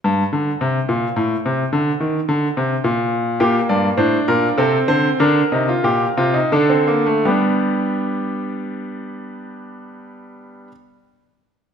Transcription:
<<
  \new Staff \with { instrumentName = "Grand piano" } { \time 3/4 \key g \minor \tempo 4 = 95 r2. | r2. | bes4 d'4 c'4 | d'8 ees'16 f'16 g'8 f'16 ees'16 d'16 c'16 bes16 a16 |
b2.~ | b2. | }
  \new Staff \with { instrumentName = "Grand piano" } { \clef bass \time 3/4 \key g \minor << { g,8 d8 c8 bes,8 a,8 c8 | d8 ees8 d8 c8 bes,4 | g'8 d''8 c''8 bes'8 a'8 c''8 | bes'2 a'4 |
<d' g'>2.~ | <d' g'>2. | } \\ { r2. | r2. | bes,8 g,8 a,8 bes,8 c8 d8 | d8 c8 bes,8 c8 d4 |
g2.~ | g2. | } >> }
>>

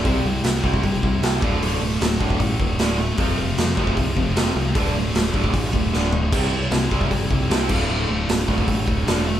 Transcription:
<<
  \new Staff \with { instrumentName = "Distorted electric guitar" } { \time 4/4 \key d \minor \tempo 4 = 153 <c g c' e' g' c''>2.~ <c g c' e' g' c''>8 <d, a, d a f'>8~ | <d, a, d a f'>2.~ <d, a, d a f'>8 r8 | <f, c f a c' f'>1 | <d, a, d a f'>1 |
<c g c' e' g' c''>2.~ <c g c' e' g' c''>8 <d, a, d a f'>8~ | <d, a, d a f'>2.~ <d, a, d a f'>8 r8 | }
  \new Staff \with { instrumentName = "Overdriven electric guitar" } { \clef bass \time 4/4 \key d \minor <c g c'>8 <c g>8 <c g>8 <c g c'>8 <c g>8 <c g>8 <c g c'>8 <d, a, d>8 | <d, a, d>8 <d, a,>8 <d, a,>8 <d, a, d>8 <d, a,>8 <d, a,>8 <d, a, d>8 <d, a,>8 | <f, c f>8 <f, c>8 <f, c>8 <f, c f>8 <f, c>8 <f, c>8 <f, c f>8 <f, c>8 | <d, a, d>8 <d, a,>8 <d, a,>8 <d, a, d>8 <d, a,>8 <d, a,>8 <d, a, d>8 <d, a,>8 |
<c g c'>8 <c g>8 <c g>8 <c g c'>8 <c g>8 <c g>8 <c g c'>8 <d, a, d>8 | <d, a, d>8 <d, a,>8 <d, a,>8 <d, a, d>8 <d, a,>8 <d, a,>8 <d, a, d>8 <d, a,>8 | }
  \new Staff \with { instrumentName = "Overdriven electric guitar" } { \clef bass \time 4/4 \key d \minor <c g c'>8 <c g>8 <c g>8 <c g c'>8 <c g>8 <c g>8 <c g c'>8 <d, a, d>8 | <d, a, d>8 <d, a,>8 <d, a,>8 <d, a, d>8 <d, a,>8 <d, a,>8 <d, a, d>8 <d, a,>8 | <f, c f>8 <f, c>8 <f, c>8 <f, c f>8 <f, c>8 <f, c>8 <f, c f>8 <f, c>8 | <d, a, d>8 <d, a,>8 <d, a,>8 <d, a, d>8 <d, a,>8 <d, a,>8 <d, a, d>8 <d, a,>8 |
<c g c'>8 <c g>8 <c g>8 <c g c'>8 <c g>8 <c g>8 <c g c'>8 <d, a, d>8 | <d, a, d>8 <d, a,>8 <d, a,>8 <d, a, d>8 <d, a,>8 <d, a,>8 <d, a, d>8 <d, a,>8 | }
  \new Staff \with { instrumentName = "Picked electric bass" } { \clef bass \time 4/4 \key d \minor c,8 c,8 c,8 c,8 g,,8 c,8 c,8 d,,8 | d,,8 d,,8 d,,8 d,,8 a,,8 d,,8 d,,4 | f,,8 f,,8 f,8 f,,8 c,8 f,,8 f,,8 c,8 | d,,8 d,,8 d,,8 d,,8 a,,8 d,,8 d,,4 |
c,8 c,8 c,8 c,8 g,,8 c,8 c,8 d,,8 | d,,8 d,,8 d,,8 d,,8 a,,8 d,,8 e,,4 | }
  \new DrumStaff \with { instrumentName = "Drums" } \drummode { \time 4/4 <hho bd>4 <hho sn>8 bd16 bd16 <hho bd>8 bd8 <hho sn>8 bd8 | hho4 <hho sn>8 bd16 bd16 <hho bd>8 bd8 <hho sn>4 | <hho bd>4 <hho sn>8 bd16 bd16 <hho bd>8 bd8 <hho sn>4 | <hho bd>4 <hho sn>8 bd16 bd16 <hho bd>8 bd8 sn8 tomfh8 |
<cymc bd>4 <hho sn>8 bd16 bd16 <hho bd>8 bd8 <hho sn>8 <cymc bd>8 | r4 <hho sn>8 bd16 bd16 <hho bd>8 bd8 <hho sn>4 | }
>>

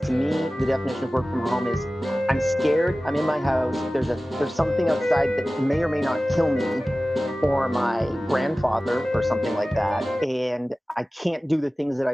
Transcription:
<<
  \new Staff \with { instrumentName = "Clarinet" } { \time 2/4 \tempo 4 = 105 b'8. g'8. f'8 | ees'16 f'16 g'16 g'16 aes'8 c''8 | c''8. b'16 aes'16 g'8 f'16 | ees'4. r8 |
c''8. b'8. aes'8 | ees''8. c''8. b'16. d''32 | c''8. g'8. f'8~ | f'16 ees'16 f'8 f'16 g'16 b'16 c''16~ |
c''8 d''16 ees''16 c''16 d''16 c''16 b'16 | }
  \new Staff \with { instrumentName = "Accordion" } { \time 2/4 r8 <g b d'>16 r8. <g b d'>16 r16 | r8 <g b d'>16 r8. <g b d'>16 r16 | r8 <aes c' f'>16 r8. <aes c' f'>16 r16 | r8 <aes c' ees'>16 r8. <aes c' f'>16 r16 |
r8 <aes c' ees'>16 r8. <aes c' d'>16 r16 | r8 <aes c' ees'>16 r8. <aes c' ees'>16 r16 | r8 <g c' ees'>16 r8. <g c' ees'>16 r16 | r8 <g b d'>16 r8. <g b f'>16 r16 |
r8 <aes c' ees'>16 r8. <aes c' f'>16 r16 | }
  \new Staff \with { instrumentName = "Accordion" } { \clef bass \time 2/4 g,4 g,4 | g,4 g,4 | f,4 c4 | f,4 c4 |
aes,4 aes,4 | aes,4 aes,4 | c4 g,4 | g,4 g,4 |
aes,4 aes,4 | }
  \new DrumStaff \with { instrumentName = "Drums" } \drummode { \time 2/4 <cymc bd>8 sn8 <bd sn>8 sn8 | bd8 sn8 bd8 sn8 | bd8 sn8 bd8 sn8 | bd8 sn8 <bd sn>16 sn16 sn16 sn16 |
bd8 sn16 sn16 bd8 sn8 | bd8 sn8 <bd sn>8 sn8 | bd8 sn8 bd8 sn8 | bd8 sn8 bd8 sn8 |
bd8 sn8 bd8 sn8 | }
>>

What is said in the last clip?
to me the definition of work from home is i'm scared i'm in my house there's a there's something outside that may or may not kill me or my grandfather or something like that and i can't do the things that i